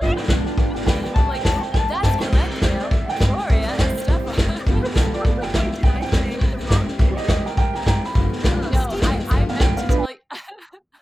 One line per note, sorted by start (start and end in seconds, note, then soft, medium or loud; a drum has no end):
0.00 0.14 G1 medium
0.00 0.16 G2 medium
0.00 0.16 D3 medium
0.00 0.16 F3 medium
0.00 0.15 B3 medium
0.00 0.15 F4 medium
0.00 0.13 G4 medium
0.15 0.27 F3 soft
0.15 0.27 B3 soft
0.15 0.28 D#4 medium
0.15 0.28 F4 soft
0.15 0.27 G4 medium
0.15 0.23 B4 medium
0.15 0.23 D5 medium
0.15 0.23 G5 medium
0.15 snare soft
0.23 snare soft
0.27 0.43 B1 medium
0.27 0.45 G2 medium
0.27 0.45 D3 medium
0.27 0.45 F3 medium
0.27 0.45 B3 medium
0.27 0.85 D4 loud
0.27 0.44 F4 medium
0.27 0.43 G4 medium
0.27 0.38 B4 medium
0.27 0.39 D5 medium
0.27 0.39 G5 medium
0.27 kick medium
0.27 snare loud
0.27 hi-hat pedal medium
0.44 0.54 F3 medium
0.44 0.56 B3 medium
0.44 0.57 F4 medium
0.44 0.57 G4 medium
0.44 0.52 B4 medium
0.44 0.52 D5 medium
0.44 0.53 G5 medium
0.44 muted upright bass stroke medium
0.44 snare soft
0.56 0.72 G1 medium
0.56 0.74 F3 medium
0.56 0.74 B3 medium
0.56 0.73 F4 medium
0.56 0.72 G4 medium
0.56 0.67 B4 medium
0.56 0.68 D5 medium
0.56 0.68 G5 medium
0.56 kick loud
0.56 snare soft
0.73 0.85 G1 medium
0.73 0.85 F3 medium
0.73 0.86 B3 medium
0.73 0.86 F4 medium
0.73 0.86 G4 medium
0.73 0.81 B4 medium
0.73 0.82 D5 medium
0.73 0.82 G5 loud
0.73 snare soft
0.81 0.96 B4 loud
0.81 snare soft
0.86 1.01 D2 medium
0.86 1.03 G2 medium
0.86 1.03 D3 medium
0.86 1.04 F3 medium
0.86 1.03 B3 medium
0.86 1.02 F4 loud
0.86 1.01 G4 medium
0.86 0.96 D5 loud
0.86 0.97 G5 loud
0.86 kick medium
0.86 snare loud
0.86 hi-hat pedal medium
1.02 1.15 F3 medium
1.02 1.16 B3 medium
1.02 1.16 F4 medium
1.02 1.15 G4 medium
1.02 1.10 B4 medium
1.02 1.11 D5 medium
1.02 1.11 G5 loud
1.02 muted upright bass stroke medium
1.02 snare soft
1.14 1.30 C2 medium
1.14 1.32 C3 medium
1.14 1.33 G3 medium
1.14 1.33 C4 medium
1.14 1.33 E4 medium
1.14 1.31 G4 loud
1.14 1.26 C5 medium
1.14 1.26 E5 medium
1.14 1.26 G5 medium
1.14 1.31 A5 loud
1.14 kick loud
1.14 snare soft
1.32 1.44 C4 soft
1.32 1.44 E4 soft
1.32 1.44 G4 medium
1.32 1.40 C5 medium
1.32 1.40 E5 medium
1.32 1.44 G5 loud
1.32 1.40 G5 loud
1.32 snare soft
1.39 snare soft
1.43 1.59 E2 medium
1.43 1.61 C3 medium
1.43 1.62 G3 medium
1.43 1.62 C4 medium
1.43 1.62 E4 medium
1.43 1.60 G4 medium
1.43 1.54 C5 medium
1.43 1.55 E5 medium
1.43 1.61 A5 medium
1.43 1.55 A5 medium
1.43 kick medium
1.43 snare loud
1.43 hi-hat pedal medium
1.61 1.74 C4 soft
1.61 1.75 E4 medium
1.61 1.74 G4 medium
1.61 1.69 C5 medium
1.61 1.69 E5 medium
1.61 1.72 G5 medium
1.61 1.69 A5 medium
1.61 muted upright bass stroke medium
1.61 snare soft
1.72 1.89 C2 loud
1.72 1.91 G3 medium
1.72 1.92 C4 medium
1.72 1.91 E4 medium
1.72 1.84 C5 medium
1.72 1.84 E5 medium
1.72 1.84 G5 medium
1.72 1.90 A5 loud
1.72 kick loud
1.72 snare medium
1.77 1.89 G4 medium
1.90 2.02 C2 medium
1.90 2.03 C4 soft
1.90 2.04 E4 medium
1.90 2.03 G4 medium
1.90 1.98 C5 medium
1.90 1.98 E5 medium
1.90 2.03 G5 loud
1.90 1.99 G5 medium
2.03 2.18 G2 medium
2.03 2.20 C3 medium
2.03 2.21 G3 medium
2.03 2.21 C4 medium
2.03 2.20 E4 medium
2.03 2.18 G4 medium
2.03 2.13 C5 loud
2.03 2.14 E5 medium
2.03 2.14 G5 loud
2.03 2.19 A5 loud
2.03 kick medium
2.03 snare medium
2.03 hi-hat pedal medium
2.19 2.32 C4 soft
2.19 2.33 E4 medium
2.19 2.32 G4 medium
2.19 2.27 C5 medium
2.19 2.28 E5 medium
2.19 2.28 G5 medium
2.19 2.31 C6 loud
2.19 muted upright bass stroke medium
2.19 snare medium
2.32 2.47 C2 medium
2.32 2.49 C3 medium
2.32 3.46 E3 medium
2.32 2.50 G3 medium
2.32 3.46 G3 medium
2.32 2.50 C4 medium
2.32 3.46 C4 medium
2.32 2.49 E4 medium
2.32 2.47 G4 loud
2.32 kick loud
2.32 snare soft
2.32 crash loud
2.48 2.61 C4 soft
2.48 2.62 E4 medium
2.48 2.61 G4 medium
2.48 muted upright bass stroke medium
2.48 snare soft
2.56 snare soft
2.61 2.76 E2 medium
2.61 2.79 C3 medium
2.61 2.79 G3 medium
2.61 2.79 C4 medium
2.61 2.79 E4 medium
2.61 2.77 G4 medium
2.61 2.79 C5 medium
2.61 kick medium
2.61 snare loud
2.61 hi-hat pedal medium
2.78 2.91 C4 soft
2.78 2.92 E4 medium
2.78 2.91 G4 medium
2.78 2.91 D5 medium
2.78 snare soft
2.90 3.06 C2 medium
2.90 3.08 G3 medium
2.90 3.09 C4 medium
2.90 3.08 E4 medium
2.90 3.07 G4 medium
2.90 3.08 E5 medium
2.90 kick loud
2.90 snare soft
3.05 3.18 C2 medium
3.05 3.20 G4 medium
3.05 3.06 F#5 medium
3.05 snare soft
3.09 3.20 C4 soft
3.09 3.21 E4 medium
3.09 3.49 G5 loud
3.15 snare soft
3.20 3.35 G2 medium
3.20 3.37 C3 medium
3.20 3.38 G3 medium
3.20 3.38 C4 medium
3.20 3.38 E4 medium
3.20 3.36 G4 medium
3.20 kick medium
3.20 snare loud
3.20 hi-hat pedal medium
3.37 3.50 C4 soft
3.37 3.50 E4 soft
3.37 3.49 G4 medium
3.37 snare soft
3.49 3.64 C2 medium
3.49 3.67 C3 medium
3.49 4.07 E3 medium
3.49 4.07 G3 medium
3.49 3.67 G3 medium
3.49 4.07 C4 medium
3.49 3.67 C4 medium
3.49 3.67 E4 medium
3.49 3.66 G4 medium
3.49 3.67 E5 medium
3.49 kick loud
3.49 snare soft
3.67 3.79 C4 soft
3.67 3.79 E4 medium
3.67 3.79 G4 medium
3.67 3.79 D5 medium
3.67 muted upright bass stroke medium
3.67 snare soft
3.73 snare soft
3.79 3.93 E2 medium
3.79 3.96 C3 medium
3.79 3.96 G3 medium
3.79 3.96 C4 medium
3.79 3.97 E4 medium
3.79 3.95 G4 loud
3.79 4.64 C5 loud
3.79 kick medium
3.79 snare loud
3.79 hi-hat pedal medium
3.96 4.08 C4 soft
3.96 4.09 E4 medium
3.96 4.08 G4 medium
3.96 muted upright bass stroke medium
3.96 snare soft
4.08 4.23 E3 medium
4.08 4.25 G3 medium
4.08 4.24 G3 soft
4.08 4.24 C4 medium
4.08 4.25 C4 medium
4.08 4.25 E4 medium
4.08 4.23 G4 medium
4.08 kick loud
4.08 snare soft
4.24 4.35 C2 medium
4.24 4.36 C4 medium
4.24 4.37 E4 medium
4.24 4.36 G4 medium
4.24 snare soft
4.32 snare soft
4.36 4.52 F#1 medium
4.36 4.54 C3 medium
4.36 4.54 G3 medium
4.36 4.54 C4 medium
4.36 4.55 E4 loud
4.36 4.53 G4 loud
4.36 kick medium
4.36 snare loud
4.36 hi-hat pedal medium
4.54 4.67 C4 medium
4.54 4.67 E4 medium
4.54 4.66 G4 medium
4.54 snare soft
4.66 4.81 G1 medium
4.66 4.83 G2 medium
4.66 4.84 D3 medium
4.66 5.22 F3 medium
4.66 4.84 F3 loud
4.66 5.23 A3 soft
4.66 5.23 B3 medium
4.66 4.84 B3 medium
4.66 4.84 F4 medium
4.66 4.83 G4 medium
4.66 kick loud
4.66 snare soft
4.84 4.94 F3 medium
4.84 4.95 B3 medium
4.84 4.95 F4 medium
4.84 4.96 G4 medium
4.84 muted upright bass stroke medium
4.84 snare soft
4.90 4.94 G#4 medium
4.90 snare soft
4.95 5.10 B1 medium
4.95 5.12 G2 medium
4.95 5.12 D3 medium
4.95 5.12 F3 medium
4.95 5.13 B3 medium
4.95 5.12 F4 medium
4.95 5.11 G4 loud
4.95 5.12 A4 medium
4.95 kick medium
4.95 snare loud
4.95 hi-hat pedal medium
5.12 5.22 F3 soft
5.12 5.24 B3 soft
5.12 5.25 F4 medium
5.12 5.24 G4 medium
5.12 5.41 D5 medium
5.12 snare soft
5.23 5.41 F3 medium
5.23 5.40 F3 medium
5.23 5.40 A3 soft
5.23 5.42 B3 medium
5.23 5.40 B3 medium
5.23 5.41 F4 medium
5.23 5.40 G4 medium
5.23 kick loud
5.23 snare soft
5.41 5.52 G1 medium
5.41 5.53 F3 medium
5.41 5.54 B3 medium
5.41 5.54 F4 medium
5.41 5.53 G4 medium
5.41 5.54 G5 medium
5.41 snare soft
5.48 snare soft
5.53 5.68 D2 medium
5.53 5.71 G2 medium
5.53 5.71 D3 medium
5.53 5.71 F3 medium
5.53 5.71 B3 medium
5.53 5.71 F4 medium
5.53 5.69 G4 medium
5.53 5.82 E5 medium
5.53 kick medium
5.53 snare loud
5.53 hi-hat pedal medium
5.70 5.83 F3 soft
5.70 5.84 B3 soft
5.70 5.83 F4 medium
5.70 5.83 G4 medium
5.70 muted upright bass stroke medium
5.70 snare soft
5.83 5.98 C2 medium
5.83 6.00 C3 medium
5.83 6.00 G3 medium
5.83 6.01 C4 medium
5.83 6.00 E4 medium
5.83 5.98 G4 loud
5.83 6.00 G5 medium
5.83 kick loud
5.83 snare soft
5.99 6.97 E3 medium
5.99 6.98 G3 soft
5.99 6.98 C4 medium
5.99 6.12 C4 soft
5.99 6.12 E4 soft
5.99 6.12 G4 soft
5.99 6.86 G5 medium
5.99 muted upright bass stroke medium
5.99 snare soft
6.07 snare soft
6.11 6.26 E2 medium
6.11 6.29 C3 medium
6.11 6.29 G3 medium
6.11 6.29 C4 medium
6.11 6.29 E4 medium
6.11 6.27 G4 loud
6.11 kick medium
6.11 snare loud
6.11 hi-hat pedal loud
6.29 6.40 C4 medium
6.29 6.41 E4 medium
6.29 6.41 G4 medium
6.29 snare soft
6.40 6.56 C2 medium
6.40 6.57 G3 medium
6.40 6.58 C4 medium
6.40 6.58 E4 medium
6.40 6.56 G4 medium
6.40 kick loud
6.40 snare soft
6.57 6.68 C2 medium
6.57 6.70 C4 medium
6.57 6.71 E4 medium
6.57 6.70 G4 medium
6.57 snare soft
6.65 snare soft
6.70 6.85 G2 medium
6.70 6.87 C3 medium
6.70 6.87 G3 medium
6.70 6.88 C4 medium
6.70 6.87 E4 loud
6.70 6.85 G4 loud
6.70 kick medium
6.70 snare loud
6.70 hi-hat pedal medium
6.86 6.98 C4 soft
6.86 6.99 E4 medium
6.86 6.99 G4 medium
6.86 muted upright bass stroke medium
6.86 snare soft
6.99 7.14 C2 medium
6.99 7.16 C3 loud
6.99 7.20 E3 medium
6.99 7.16 G3 medium
6.99 7.20 G3 soft
6.99 7.16 C4 medium
6.99 7.20 C4 medium
6.99 7.16 E4 loud
6.99 7.14 G4 loud
6.99 kick loud
6.99 snare soft
7.12 7.28 G4 medium
7.12 7.14 D5 medium
7.16 7.28 C4 soft
7.16 7.29 E4 soft
7.16 7.27 G4 medium
7.16 7.28 D#5 medium
7.16 muted upright bass stroke medium
7.16 snare soft
7.22 snare soft
7.28 7.43 E2 medium
7.28 7.45 C3 medium
7.28 7.45 G3 medium
7.28 7.46 C4 medium
7.28 7.45 E4 medium
7.28 7.44 G4 medium
7.28 7.43 G4 medium
7.28 7.45 D#5 medium
7.28 kick medium
7.28 snare loud
7.28 hi-hat pedal medium
7.45 7.56 C4 soft
7.45 7.58 E4 medium
7.45 7.57 G4 medium
7.45 7.56 A#4 medium
7.45 7.56 G5 medium
7.45 muted upright bass stroke medium
7.45 snare soft
7.57 7.72 C2 loud
7.57 7.74 G3 medium
7.57 7.74 C4 medium
7.57 7.74 E4 medium
7.57 7.72 G4 medium
7.57 7.73 A#4 medium
7.57 7.73 G5 loud
7.57 kick loud
7.57 snare soft
7.73 7.84 C2 medium
7.73 7.86 C4 soft
7.73 7.87 E4 soft
7.73 7.86 G4 medium
7.73 7.86 G5 medium
7.73 7.86 A#5 medium
7.73 snare soft
7.81 snare soft
7.86 8.01 G2 medium
7.86 8.03 C3 medium
7.86 8.04 G3 medium
7.86 8.04 C4 medium
7.86 8.03 E4 medium
7.86 8.01 G4 medium
7.86 8.03 G5 medium
7.86 8.04 A#5 medium
7.86 kick medium
7.86 snare loud
7.86 hi-hat pedal medium
8.02 8.16 C4 soft
8.02 8.16 E4 medium
8.02 8.15 G4 medium
8.02 8.89 B5 medium
8.02 muted upright bass stroke medium
8.02 snare soft
8.14 8.30 G1 medium
8.14 8.32 G2 medium
8.14 8.32 D3 medium
8.14 8.33 F3 medium
8.14 8.59 F3 medium
8.14 8.60 A3 medium
8.14 8.32 B3 medium
8.14 8.60 B3 medium
8.14 8.31 F4 medium
8.14 8.30 G4 medium
8.14 kick loud
8.14 snare soft
8.31 8.44 F3 soft
8.31 8.44 B3 soft
8.31 8.44 F4 medium
8.31 8.44 G4 medium
8.31 snare soft
8.39 snare soft
8.44 8.59 B1 medium
8.44 8.61 G2 loud
8.44 8.61 D3 loud
8.44 8.62 F3 medium
8.44 8.62 B3 loud
8.44 8.60 F4 loud
8.44 8.59 G4 loud
8.44 kick medium
8.44 snare loud
8.44 hi-hat pedal medium
8.60 8.73 F3 soft
8.60 8.71 F3 medium
8.60 8.73 A3 soft
8.60 8.73 B3 medium
8.60 8.72 B3 medium
8.60 8.74 F4 medium
8.60 8.73 G4 medium
8.60 muted upright bass stroke medium
8.60 snare soft
8.72 8.88 G1 loud
8.72 8.90 F3 medium
8.72 8.91 B3 medium
8.72 8.90 F4 medium
8.72 8.88 G4 medium
8.72 kick loud
8.72 snare soft
8.89 9.01 G1 medium
8.89 9.01 F3 medium
8.89 9.02 B3 medium
8.89 9.02 F4 medium
8.89 9.02 G4 medium
8.89 snare soft
8.96 snare soft
9.01 9.17 D2 loud
9.01 9.19 G2 medium
9.01 9.19 D3 medium
9.01 9.19 F3 medium
9.01 9.19 B3 loud
9.01 9.18 F4 loud
9.01 9.17 G4 loud
9.01 kick medium
9.01 snare loud
9.01 hi-hat pedal medium
9.18 9.29 F3 soft
9.18 9.30 B3 medium
9.18 9.30 F4 medium
9.18 9.31 G4 medium
9.18 snare soft
9.30 9.46 G1 loud
9.30 9.48 G2 medium
9.30 9.48 D3 loud
9.30 9.48 F3 loud
9.30 9.48 B3 loud
9.30 9.47 F4 loud
9.30 9.45 G4 loud
9.30 kick loud
9.30 snare soft
9.47 10.06 F3 medium
9.47 9.59 F3 soft
9.47 10.06 A3 soft
9.47 9.59 B3 medium
9.47 10.06 B3 medium
9.47 9.60 F4 soft
9.47 9.60 G4 medium
9.47 9.61 F5 medium
9.47 snare soft
9.54 snare soft
9.59 9.75 B1 medium
9.59 9.77 G2 medium
9.59 9.77 D3 medium
9.59 9.78 F3 medium
9.59 9.77 B3 medium
9.59 9.76 F4 medium
9.59 9.75 G4 loud
9.59 9.77 G5 loud
9.59 kick loud
9.59 snare loud
9.59 hi-hat pedal loud
9.76 9.87 F3 soft
9.76 9.88 B3 medium
9.76 9.89 F4 medium
9.76 9.89 G4 medium
9.76 9.89 F5 medium
9.76 muted upright bass stroke medium
9.76 snare soft
9.88 10.06 F3 medium
9.88 10.06 B3 medium
9.88 10.06 D4 medium
9.88 10.05 F4 medium
9.88 10.04 G4 medium
9.88 10.06 B4 loud
9.88 kick loud
9.88 snare soft